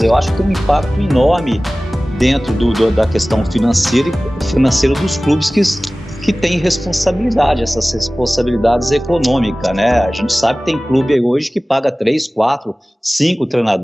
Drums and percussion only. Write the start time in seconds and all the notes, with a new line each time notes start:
0.00 kick, closed hi-hat
0.28 kick, clap, closed hi-hat
0.55 snare, clap, closed hi-hat
0.83 closed hi-hat
1.10 kick, closed hi-hat
1.38 closed hi-hat
1.52 kick
1.65 snare, clap, closed hi-hat
1.93 kick, closed hi-hat
2.20 kick, closed hi-hat
2.48 kick, clap, closed hi-hat
2.76 snare, clap, closed hi-hat
3.03 closed hi-hat
3.31 kick, closed hi-hat
3.58 closed hi-hat
3.85 snare, clap, closed hi-hat
4.13 kick, closed hi-hat
4.41 kick, closed hi-hat
4.68 kick, closed hi-hat
4.96 snare, clap, closed hi-hat
5.23 closed hi-hat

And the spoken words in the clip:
Eu acho que tem um impacto enorme dentro do, do, da questão financeira, financeira dos clubes que, que têm responsabilidade, essas responsabilidades econômicas, né? A gente sabe que tem clube hoje que paga três, quatro, cinco